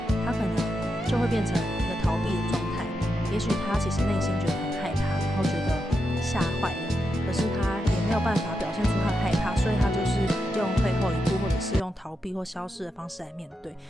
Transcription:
Already playing: A3
0.07 A1 A2 E3 A3 C#4 E4 A4 C#5 E5, kick, closed hi-hat
0.31 A3 C#4 E4, closed hi-hat
0.57 A2 E3 A3 C#4 E4 E5, snare, closed hi-hat, tambourine
0.81 A3 C#4 E4, closed hi-hat
1.05 A1 E3 A3 C#4 E4 G5, closed hi-hat
1.30 E3 A3 C#4 E4, closed hi-hat
1.48 G5
1.55 A2 E3 A3 C#4 E4 A5, snare, closed hi-hat, tambourine
1.79 A3 C#4 E4, kick, closed hi-hat
2.03 A1 A2 F3 A3 C4 F4 A4 C5 A5, kick, closed hi-hat
2.27 A3 C4 F4, closed hi-hat
2.50 A2 F3 A3 C4 F4, snare, closed hi-hat, tambourine
2.75 A3 C4 F4, closed hi-hat
3.00 A1 F3 A3 C4 F4, closed hi-hat
3.24 F3 A3 C4 F4, closed hi-hat
3.49 A2 F3 A3 C4 F4 D5, snare, closed hi-hat, tambourine
3.71 G1 G2 G3 B3 D4 G4 B4, kick, closed hi-hat
3.97 G2 D3 G3 B3 D4 G4 E5, kick, closed hi-hat
4.20 G3 B3 D4 G4, closed hi-hat
4.46 G2 D3 G3 B3 D4 G4 F#5, snare, closed hi-hat, tambourine
4.69 G3 B3 D4 G4, closed hi-hat
4.93 G1 G3 B3 D4 G4 G5, closed hi-hat
5.18 G3 B3 D4 G4, closed hi-hat
5.43 G2 D3 G3 B3 D4 G4 G5, snare, closed hi-hat, tambourine
5.67 G3 B3 D4 G4, kick, closed hi-hat
5.89 E1 E2 B2 E3 A3 B3 E4 A4 B4 A5, kick, closed hi-hat
6.14 E3 A3 B3 E4, closed hi-hat
6.38 E2 B2 E3 A3 B3 E4, snare, closed hi-hat, tambourine
6.62 E3 A3 B3 E4, closed hi-hat
6.87 E1 E3 A3 B3 E4, closed hi-hat
7.12 E3 A3 B3 E4, closed hi-hat
7.35 E2 B2 E3 A3 B3 E4, snare, closed hi-hat, tambourine
7.61 E3 A3 B3 E4, kick, closed hi-hat
7.84 A1 A2 E3 G#3 A3 C#4 E4 G#4, kick, crash
8.09 E2 G#3 C#4 E4 G#5, ride
8.34 E3 G#3 C#4 E4, snare, ride, tambourine
8.58 A2 E3 G#3 A3 C#4 E4, ride
8.82 A1 A2 E3 G#3 C#4 E4 E5, kick, ride
9.07 G#3 C#4 E4 F#5, ride
9.30 E3 G#3 C#4 E4 G#5, snare, ride, tambourine
9.54 B1 B2 E3 A3 B3 E4 A4 A5, kick
9.58 A3, ride
9.80 B2 E3 A3 B3 E4 F#5, kick, ride
10.04 B1 A3 B3 E4, ride
10.27 B2 E3 A3 B3 E5, snare, ride, tambourine
10.32 E4
10.52 A3 B3 E4 E5, ride
10.76 B1 B2 E3 A3 B3 E4, kick, ride
11.00 A3 B3 E4, ride
11.25 E3 A3 B3 E4, snare, ride, tambourine
11.48 A3 B3 E4, kick, ride
11.72 A1 A2 E3 G#3 A3 C#4 E4 A4, kick, crash

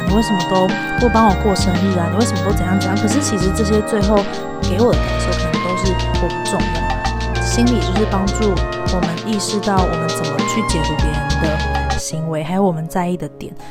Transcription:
Already playing: C3 A#3 C4 G4 D#5 A#6
0.07 D#3 C#4 G4 A#5, kick, shaker
0.38 C#4, shaker
0.55 shaker
0.68 A#3 G5, snare, shaker
0.98 D#2 C#4, kick, shaker
1.15 shaker
1.28 C#2 A#3 F5, shaker
1.59 G2 C#4, kick, shaker
1.75 D#5, snare, shaker
1.90 F4, shaker
2.05 G4
2.20 C#4 C#5, shaker
2.35 shaker
2.50 D#3 F5, kick, shaker
2.80 C#4, shaker
2.96 shaker
3.10 A#3 D#5, snare, shaker
3.41 D#2 C#4, kick, shaker
3.57 shaker
3.71 A#3, shaker
4.01 C#4, kick, shaker
4.17 snare, shaker
4.32 G4, shaker
4.62 G2 C#4, kick, shaker
4.79 shaker
4.93 A#1 A#2 F3 A3 D#4 F4 D#5, kick, closed hi-hat, crash, shaker
5.08 closed hi-hat
5.23 C4
5.32 shaker
5.39 closed hi-hat, shaker
5.54 A3 C6, snare, closed hi-hat, shaker
5.69 closed hi-hat
5.84 A#1 C4 A#5, shaker
5.99 closed hi-hat, shaker
6.14 F4 A5, kick, closed hi-hat, shaker
6.30 closed hi-hat
6.44 A3, shaker
6.59 F1, snare, closed hi-hat, shaker
6.75 C4, closed hi-hat, shaker
6.90 closed hi-hat, low woodblock
7.05 A#1 A3, low woodblock, shaker
7.20 closed hi-hat, shaker
7.34 A#2 F4 G5, closed hi-hat, shaker
7.51 closed hi-hat
7.65 C4 F5, shaker
7.81 closed hi-hat, shaker
7.96 A3 D#5, snare, closed hi-hat, low woodblock, shaker
8.12 closed hi-hat
8.26 A#1 C4 F5, shaker
8.42 closed hi-hat, shaker
8.56 F4 D#5, kick, closed hi-hat, shaker
8.72 closed hi-hat
8.86 A3, kick, shaker
9.03 snare, closed hi-hat, low woodblock, shaker
9.17 C4, closed hi-hat, shaker
9.33 closed hi-hat
9.47 A3, shaker
9.63 closed hi-hat, shaker
9.77 A#2 D#3 G3 C#4 G4 D#5, kick, closed hi-hat, shaker
9.93 closed hi-hat
10.08 C#4, shaker
10.24 closed hi-hat, shaker
10.38 A#3 C6, snare, closed hi-hat, shaker
10.54 closed hi-hat
10.69 A#1 C#4 A#5, shaker
10.84 closed hi-hat, shaker
10.99 A#1 G#5, kick, closed hi-hat, shaker
11.14 closed hi-hat
11.29 C#2 A#3, shaker
11.44 snare, closed hi-hat, shaker
11.60 C#4, closed hi-hat, shaker
11.75 closed hi-hat, low woodblock
11.90 A#3, low woodblock, shaker

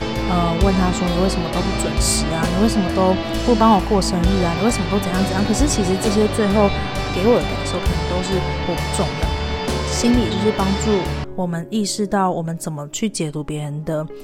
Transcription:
Already playing: C3 G3 A3 E4 C5
0.04 A2 E3 A4
0.12 A1 A2 E3 A4 C5, crash
0.20 A2 E3 A4
0.28 A2 E3 A4
0.36 A2 E3 A4
0.43 A2 E3 A4
0.51 A2 E3 A4
0.59 A1 A2 B2 E3 A4, kick, crash
0.63 G4
0.68 A2 E3 G4
0.75 A2 E3
0.79 G4
0.83 A2 E3 G4
0.91 A2 E3 G4
1.00 A2 E3 G4
1.06 A1 A2 E3 F#4 C5, crash
1.15 A2 E3 F#4
1.22 A2 E3 F#4
1.30 A2 E3 F#4
1.37 A2 E3 F#4
1.45 A2 E3
1.51 A1 A2 E3 G4 D5, crash
1.60 A2 E3 G4
1.68 A2 E3 G4
1.75 A2 E3 G4
1.83 A2 E3 G4
1.91 A2 E3 G4
1.97 A1 A2 E3 G4, kick, crash
2.07 A2 E3 G4
2.14 A2 E3 G4
2.22 A2 E3 G4
2.30 A2 E3 G4
2.37 A2 E3
2.42 A1 E4 C5, snare, crash
2.46 A2 E3
2.53 A2 E3 E4
2.60 A2 E3 E4
2.69 A2 E3 E4
2.76 A2 E3 E4
2.84 E2 A2 E3 E4 D5
2.89 A2 E3 E4, crash
2.98 A2 E3 E4
3.07 A2 E3 E4
3.15 A2 E3 E4
3.22 A2 E3 E4
3.30 A1 A2 E3 E4
3.34 E4, crash
3.38 A2 E3
3.45 A2 E3 E4
3.53 A2 E3 E4
3.60 A2 E3 E4
3.67 A2 E3 E4
3.75 A1 A2 E3, crash
3.85 A2 E3
3.91 A2 E3
4.00 A2 E3
4.07 A2 E3
4.14 A2 E3
4.23 G1 G2 D3 G3 G4 B4, kick, crash
4.31 G2 D3 G4
4.39 G2 D3 G4
4.47 G2 D3 G4
4.54 G2 D3 G4
4.62 G2 D3 G4
4.68 G1 G2 D3 G4 D5, crash
4.78 G2 D3 G4
4.85 G2 D3 G4
4.93 G2 D3 G4
5.00 G2 D3 G4
5.07 G2 D3 G4
5.14 G1 G2 D3 F#4 B4, crash
5.23 G2 D3 F#4
5.30 G2 D3 F#4
5.37 G2 D3 F#4, snare
5.45 G2 D3 F#4
5.53 G2 D3 F#4
5.59 G1 G2 F#4, kick, crash
5.63 D3
5.70 G2 D3 F#4
5.76 G2 D3 F#4
5.85 G2 D3 F#4
5.91 G2 D3 F#4
5.99 G2 D3 F#4
6.04 G1 G4 D5, snare, crash
6.08 G2 D3
6.15 G2 D3 G4
6.23 G2 D3 G4
6.29 G2 D3 G4
6.38 G2 D3 G4
6.46 G2 D3 G4
6.50 D2 G4, crash
6.55 G2 D3
6.61 G2 D3 G4
6.68 G2 D3 G4
6.77 G2 D3 G4
6.85 G2 D3 G4
6.91 G2 D3 G4 D5, crash
6.96 G1 G4
7.01 G2 D3
7.07 G2 D3 G4
7.14 G2 D3 G4
7.22 G2 D3 G4
7.30 G2 D3 G4
7.37 G2 D3 G4 D5
7.41 G1 G4, crash
7.47 G2 D3
7.53 G2 D3 G4
7.61 G2 D3 G4
7.68 G2 D3 G4
7.76 G2 D3 G4
7.85 D2 D3 F#3 A3 F#4 A4, kick, crash
7.94 D3 F#3 A4
8.02 D3 F#3 A4
8.10 D3 F#3 A4
8.17 D3 F#3 A4
8.25 D3 F#3 A4
8.31 D2 D3 F#3 A4 C5, crash
8.40 D3 F#3 A4
8.48 D3 F#3 A4
8.56 D3 F#3 A4
8.63 D3 F#3 A4
8.72 D3 F#3 A4
8.76 D2 D3 A4 D5, crash
8.80 F#3
8.87 D3 F#3 A4
8.95 D3 F#3 A4
9.00 D3 F#3 A4, snare
9.10 D3 F#3 A4
9.18 D3 F#3 A4
9.23 D2 A4, kick, crash
9.27 D3 F#3
9.33 D3 F#3 A4
9.41 D3 F#3 A4
9.49 D3 F#3 A4
9.57 D3 F#3 A4
9.64 D3 F#3 A4 C5, snare, crash
9.68 D2 D3 F#3 E4 A4
9.79 D3 F#3 A4
9.86 D3 F#3 A4
9.94 D3 F#3 A4
10.02 D3 F#3 A4
10.09 D3 F#3 A4 D5
10.14 A2 A4, kick, crash
10.20 D3 F#3
10.25 D3 F#3 A4
10.33 D3 F#3 A4
10.40 D3 F#3 A4
10.48 D3 F#3 A4
10.56 D3 F#3 A4, crash
10.60 D2 A4
10.66 D3 F#3
10.71 D3 F#3 A4
10.79 D3 F#3 A4
10.87 D3 F#3 A4
10.94 D3 F#3 A4
11.04 D2 D3 F#3, crash
11.12 D3 F#3
11.19 D3 F#3

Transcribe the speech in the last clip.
呃，问他说：“你为什么都不准时啊？你为什么都不帮我过生日啊？你为什么都怎样怎样？”可是其实这些最后给我的感受，可能都是我不重要。心理就是帮助我们意识到我们怎么去解读别人的